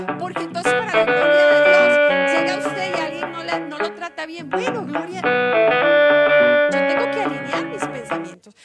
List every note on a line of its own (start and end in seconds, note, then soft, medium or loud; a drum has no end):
0.08 0.31 B1 medium
0.08 0.30 D3 medium
0.36 0.58 E3 medium
0.50 0.62 B1 medium
0.64 0.88 B1 medium
0.64 0.87 D3 medium
0.64 0.78 B3 medium
0.93 1.17 A1 medium
0.93 1.05 E3 medium
0.93 1.01 A3 medium
1.07 1.18 D3 medium
1.07 1.23 B3 medium
1.22 1.44 E3 medium
1.22 1.64 D4 medium
1.51 1.62 D3 medium
1.65 1.87 F#3 medium
1.65 2.05 D4 medium
1.79 1.92 B2 medium
2.08 2.21 F#2 medium
2.08 2.62 C#4 medium
2.37 2.80 C#2 medium
2.37 2.58 E3 medium
2.65 2.87 D3 medium
2.80 2.92 B1 medium
2.94 3.18 C#2 medium
2.94 3.16 E3 medium
3.23 3.47 C#2 medium
3.23 muted clean electric guitar stroke medium
3.52 3.74 E3 medium
3.80 4.02 G#3 medium
4.39 4.51 G#1 medium
4.53 4.64 F#3 medium
4.67 4.91 B1 medium
4.67 4.89 D3 medium
4.95 5.17 E3 medium
5.12 5.23 B1 medium
5.24 5.49 B1 medium
5.24 5.46 D3 medium
5.24 5.52 B3 medium
5.53 5.77 A1 medium
5.53 5.64 E3 medium
5.53 5.68 A3 medium
5.68 5.78 D3 medium
5.68 5.84 B3 medium
5.82 6.04 E3 medium
5.82 6.26 D4 loud
6.10 6.22 D3 medium
6.26 6.48 D3 medium
6.26 6.67 D4 medium
6.40 6.52 B2 medium
6.69 6.81 F#2 medium
6.69 7.24 C#4 medium
6.96 7.40 C#2 medium
6.96 muted clean electric guitar stroke medium
7.25 7.47 D3 medium
7.40 7.51 B1 medium
7.53 7.77 C#2 medium
7.53 7.75 E3 medium
7.82 8.06 C#2 medium
7.82 8.04 D3 medium
8.11 8.33 E3 medium